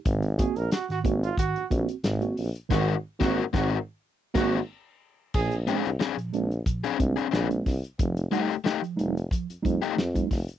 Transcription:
<<
  \new Staff \with { instrumentName = "Trombone" } { \time 4/4 \key bes \major \tempo 4 = 91 r8 aes'16 bes'16 ges'16 ges'16 r16 f'16 ges'8 r4. | ges'8 r16 ges'8 ges'8 r8. ges'8 r4 | aes'8 r2. r8 | r1 | }
  \new Staff \with { instrumentName = "Overdriven electric guitar" } { \time 4/4 \key bes \major r1 | <c' ges' bes'>8 r16 <c' ges' bes'>8 <c' ges' bes'>8 r8. <c' ges' bes'>8 r4 | r8 <c' d' aes'>16 r16 <c' d' aes'>16 r4 <c' d' aes'>16 r16 <c' d' aes'>16 <c' d' aes'>16 r8. | r8 <a ees' g'>16 r16 <a ees' g'>16 r4. <a ees' g'>16 r4 | }
  \new Staff \with { instrumentName = "Tine electric piano" } { \time 4/4 \key bes \major <aes, ees>16 <c' ges'>16 <bes c' ges'>16 r16 <c' ges'>16 <aes, ees>16 <bes c' ges'>16 r16 <aes, ees>16 r16 <bes c' ges'>16 <c' ges'>16 <aes, ees>16 <bes c' ges'>16 <c' ges'>16 r16 | <aes, ees>8 r16 <bes c' ges'>8 <aes, ees>8 r8. <bes c' ges'>8 r4 | <bes, f>16 <c' d'>16 <aes c' d'>16 r16 <c' d'>16 <bes, f>16 <aes c' d'>16 r16 <bes, f>16 r16 <aes c' d'>16 <c' d'>16 <bes, f>16 <aes c' d'>16 <c' d'>16 r16 | f16 <a ees'>16 <g a ees'>16 r16 <a ees'>16 f16 <g a ees'>16 r16 f16 r16 <g a ees'>16 <a ees'>16 f16 <g a ees'>16 <a ees'>16 r16 | }
  \new Staff \with { instrumentName = "Tuba" } { \clef bass \time 4/4 \key bes \major aes,,8. bes,,16 r8 aes,,8 r16 bes,,16 bes,,16 r16 aes,,8 bes,,16 r16 | aes,,8 r16 aes,,8 aes,,8 r8. aes,,8 r4 | bes,,8. c,16 r8 bes,,8 r16 c,16 c,16 r16 bes,,8 c,16 r16 | f,,8 r16 f,,16 r8 f,,8 r16 f,16 f,16 r16 f,8 f,,16 r16 | }
  \new DrumStaff \with { instrumentName = "Drums" } \drummode { \time 4/4 <hh bd>16 hh16 <hh bd>16 hh16 <hh sn>16 <hh sn>16 <hh bd>16 hh16 <hh bd>16 hh16 <hh bd>16 hh16 <hh sn>16 hh16 hho16 hh16 | <cymc bd sn>8. <bd sn>16 r16 <bd sn>8. r8 <cymc bd sn>8 r4 | <cymc bd>16 hh16 hh16 hh16 sn16 hh16 hh16 hh16 <hh bd>16 hh16 <hh bd>16 hh16 sn16 hh16 <hho bd sn>16 hh16 | <hh bd>16 hh16 hh16 hh16 sn16 hh16 hh16 hh16 <hh bd>16 hh16 <hh bd>16 hh16 sn16 <hh bd>16 <hho bd sn>16 hh16 | }
>>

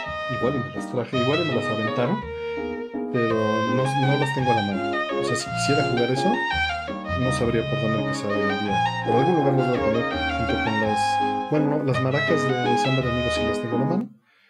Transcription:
<<
  \new Staff \with { instrumentName = "Violin" } { \time 3/4 \key gis \minor \tempo 4 = 167 dis''2 r4 | dis''8 e''8 dis''4 cis''8 b'8 | ais'2 r8 dis''8 | \key aes \major c''4. aes''8 g''8 bes''8 |
aes''8 g''8 f''8 ees''8 des''8 ees''8 | f''4. g''8 aes''8 bes''8 | g''8 f''8 des''8 ees''8 ees''8 ees''8~ | ees''4. des''8 ees''8 g''8 |
aes''8 bes''8 aes''4 r8 f''8 | des''8 ees''8 g''8 f''8 g''8 bes''8 | aes''2 r4 | \key gis \minor dis''8 e''8 dis''8 fis''8 gis''8 e''8 |
dis''2 r4 | }
  \new Staff \with { instrumentName = "Upright piano" } { \time 3/4 \key gis \minor r4 <g ais dis' g'>8 r8 <g ais dis' g'>8 r8 | r4 <ais b dis' gis'>8 r8 <ais b dis' gis'>8 r8 | r4 <ais b dis' gis'>8 r8 <ais b dis' gis'>8 r8 | \key aes \major r4 <aes c' ees' g'>8 r8 <aes c' ees' g'>8 r8 |
r4 <aes des' f' aes'>8 r8 <aes des' f' aes'>8 r8 | r4 <bes des' f' aes'>8 r8 <bes des' f' aes'>8 r8 | r4 <g bes ees' g'>8 r8 <g bes ees' g'>8 r8 | r4 <aes des' ees' aes'>8 r8 <aes des' ees' aes'>8 r8 |
r4 <bes d' f' aes'>8 r8 <bes d' f' aes'>8 r8 | <bes des' ees' aes'>4 <bes des' ees' g'>8 r8 <bes des' ees' g'>8 r8 | r4 <aes c' ees' aes'>8 r8 <aes c' ees' aes'>8 r8 | \key gis \minor r4 <gis b dis' gis'>8 r8 <gis b dis' gis'>8 r8 |
r4 <gis b dis' gis'>8 r8 <gis b dis' gis'>8 r8 | }
  \new Staff \with { instrumentName = "Bassoon" } { \time 3/4 \key gis \minor r2. | r2. | r2. | \key aes \major r2. |
r2. | r2. | r2. | aes2. |
c'2. | bes4 des'2 | c'2 ces'4 | \key gis \minor gis2.~ |
gis2. | }
  \new Staff \with { instrumentName = "Upright bass" } { \clef bass \time 3/4 \key gis \minor dis,2 r4 | gis,,2 r4 | dis,2 r4 | \key aes \major aes,,2 r4 |
aes,,2 r4 | bes,,2 r4 | ees,4. f,8 ees,8 des,8 | des,2 r4 |
bes,,2 r4 | ees,4 ees,2 | aes,,2 r4 | \key gis \minor gis,,2 r4 |
dis,2 r4 | }
>>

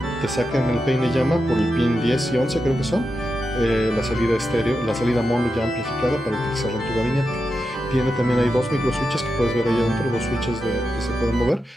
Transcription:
<<
  \new Staff \with { instrumentName = "Pipe organ" } { \time 3/4 \key g \major \tempo 4 = 62 << { r2. | r16 d''16 fis''16 e''16 d''16 c''16 b'16 d''16 c''8. e''16 | d''16 c''16 a'16 b'16 c''8 d''16 c''16 b'4 | d''4 cis''8 d''8 b'16 cis''16 d''16 b'16 | } \\ { a'16 g'16 e'16 fis'16 g'8 a'16 g'16 fis'4 | g'4 fis'8 g'8 e'16 fis'16 g'16 e'16 | fis'8 g'8 a'4 g'16 fis'16 e'16 d'16 | d'16 a'16 cis''16 b'16 a'16 g'16 fis'16 a'16 g'8. r16 | } >> }
  \new Staff \with { instrumentName = "Pipe organ" } { \clef bass \time 3/4 \key g \major <cis, cis>8 <d, d>8 <e, e>4 <d, d>16 <cis, cis>16 <b,, b,>16 <a,, a,>16 | <g,, g,>4 <b,, b,>8 <d, d>8 <c, c>8 <e, e>8 | <d, d>8 <c, c>8 <a,, a,>8 <fis,, fis,>8 <g,, g,>8 <a,, a,>8 | <fis,, fis,>8 <g,, g,>8 <a,, a,>8 <b,, b,>8 <b,, b,>4 | }
>>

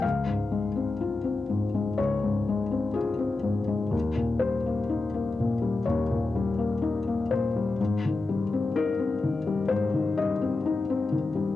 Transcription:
<<
  \new Staff \with { instrumentName = "Felt piano" } { \time 4/4 \key des \lydian \tempo 4 = 62 f''2 des''4 aes'4 | r8 c''4. des''4. c''8~ | c''4 bes'4 c''8 ees''4 r8 | }
  \new Staff \with { instrumentName = "Felt piano" } { \clef bass \time 4/4 \key des \lydian des,16 aes,16 aes16 c'16 f'16 c'16 aes,16 aes16 des,16 aes,16 aes16 c'16 f'16 c'16 aes,16 aes16 | ees,16 bes,16 g16 bes16 ees'16 bes16 bes,16 g16 ees,16 bes,16 g16 bes16 ees'16 bes16 bes,16 g16 | aes,16 ees16 g16 c'16 ees'16 c'16 ees16 g16 aes,16 ees16 g16 c'16 ees'16 c'16 ees16 g16 | }
>>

